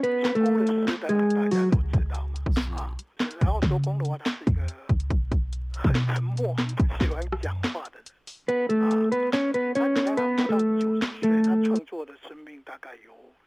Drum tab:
HH |x-xxx-x-x-x-x-o-|x-x-x-x-x-x-x-xx|x-x-x-x-x-x-x-xx|x-x-x-x-x-x-x-xx|
CP |--x-----x-------|--------x-----x-|--x-----x-------|--------x-----x-|
SD |--o-----o-------|--------o-----o-|--o-----o-------|--------o-----o-|
BD |----------------|o-o----o--------|o-o-------o---o-|o-o----o--------|

HH |x-xxx-x-x-x-x-o-|x-x-x-x-x-x-x-xx|x-x-x-x-x-x-x-xx|
CP |--x-----x-------|--------x-----x-|--x-----x-------|
SD |--o--r--o-------|--------o-----o-|--o-----o-------|
BD |o-o-------------|----------------|----------------|